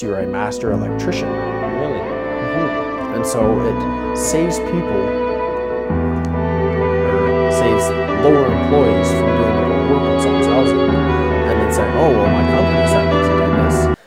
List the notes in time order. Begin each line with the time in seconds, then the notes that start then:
Already playing: B1 B3 F#4 B4 D#5
0.20 B3
0.66 A1 F#4
0.89 A4
1.12 G3 G4 C5
1.38 A4
1.62 A3 A4 E5
1.86 A4
2.09 D4 E4 C5 D5
2.32 A4
2.55 E5
2.77 A4
2.98 C4 C5
3.20 A4
3.40 B1 B3 D#4 B4
3.62 A4
3.83 B4
4.03 A4
4.23 A3 A4 D#5
4.46 A4
4.65 B3 D#4 B4
4.87 A4
5.07 E4 D#5
5.29 A4
5.47 F#4 B4
5.70 A4
5.88 E2 G4
6.11 G4
6.33 A3 A4 B4
6.58 G4
6.80 B3 B4
7.04 G4
7.27 E4 B4 E5
7.48 G4
7.69 B4
7.89 G4
8.08 D4 B4 D5
8.29 G4
8.47 E2 C#4 E4 C#5
8.68 F#4
8.87 A#4
9.08 F#4
9.27 B3 B4 C#5
9.47 F#4
9.67 C#4 G#4 A#4 C#5
9.89 F#4
10.08 C#5
10.27 F#4
10.47 A#4
10.66 F#4
10.86 D#2 F#4
11.08 B3 F#4 B4
11.30 A3 A4 B4
11.55 F#4
11.79 B3 B4
12.03 F#4
12.24 E2 E4 E5
12.48 G4
12.69 B4
12.91 G4
13.11 D4 B4 D5
13.32 G4
13.52 D#2 F#4
13.73 F#4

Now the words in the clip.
you're a master electrician. really, hmm And so it saves people or saves lower employees from doing their own work on someone's housing and then saying, oh, well, my company sent me to do this.